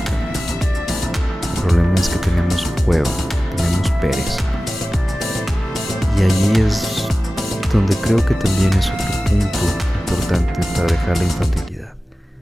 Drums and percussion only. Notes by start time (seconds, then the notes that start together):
0.07 kick, clap, closed hi-hat, shaker
0.20 high conga, low conga
0.34 open hi-hat, shaker
0.48 closed hi-hat, shaker
0.61 kick, closed hi-hat, shaker
0.75 shaker
0.88 open hi-hat, high conga, shaker
1.02 closed hi-hat, shaker
1.15 kick, clap, closed hi-hat, shaker
1.43 open hi-hat, shaker
1.56 closed hi-hat, high conga, low conga, shaker
1.69 kick, closed hi-hat, shaker
1.97 open hi-hat, low conga, shaker
2.10 closed hi-hat, shaker
2.23 kick, clap, closed hi-hat, shaker
2.37 high conga, low conga
2.50 open hi-hat, shaker
2.65 closed hi-hat, shaker
2.77 kick, closed hi-hat, shaker
2.92 shaker
3.05 open hi-hat, high conga, shaker
3.19 closed hi-hat, shaker
3.31 kick, clap, closed hi-hat, shaker
3.58 open hi-hat, shaker
3.72 closed hi-hat, high conga, low conga, shaker
3.85 kick, closed hi-hat, shaker
4.12 open hi-hat, low conga, shaker
4.26 closed hi-hat, shaker
4.39 kick, clap, closed hi-hat, shaker
4.53 high conga, low conga
4.67 open hi-hat, shaker
4.81 closed hi-hat, shaker
4.93 kick, closed hi-hat, shaker
5.08 shaker
5.20 open hi-hat, high conga, shaker
5.35 closed hi-hat, shaker
5.48 kick, clap, closed hi-hat, shaker
5.76 open hi-hat, shaker
5.89 closed hi-hat, high conga, low conga, shaker
6.02 kick, closed hi-hat, shaker
6.17 shaker
6.29 open hi-hat, low conga, shaker
6.44 closed hi-hat, shaker
6.55 kick, clap, closed hi-hat, shaker
6.70 high conga, low conga
6.84 open hi-hat, shaker
6.97 closed hi-hat, shaker
7.10 kick, closed hi-hat, shaker
7.24 shaker
7.37 open hi-hat, high conga, shaker
7.51 closed hi-hat, shaker
7.64 kick, clap, closed hi-hat, shaker
7.91 open hi-hat, shaker
8.05 closed hi-hat, high conga, low conga, shaker
8.18 kick, closed hi-hat, shaker
8.44 open hi-hat, low conga, shaker
8.60 closed hi-hat, shaker
8.72 kick, clap, closed hi-hat, shaker
8.85 high conga, low conga
8.99 open hi-hat, shaker
9.12 closed hi-hat, shaker
9.26 kick, closed hi-hat, shaker
9.40 shaker
9.53 open hi-hat, high conga, shaker
9.67 closed hi-hat, shaker
9.80 kick, clap, closed hi-hat, shaker
10.07 open hi-hat, shaker
10.21 closed hi-hat, high conga, low conga, shaker
10.34 kick, closed hi-hat, shaker
10.61 open hi-hat, low conga, shaker
10.75 closed hi-hat, shaker
10.88 kick, clap, closed hi-hat, shaker
11.02 high conga, low conga
11.15 open hi-hat, shaker
11.30 closed hi-hat, shaker
11.42 kick, closed hi-hat, shaker
11.57 shaker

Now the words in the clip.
cambiar. El problema es que tenemos cueva, tenemos pereza. Y allí es donde creo que también es otro punto importante para dejar la infantilidad.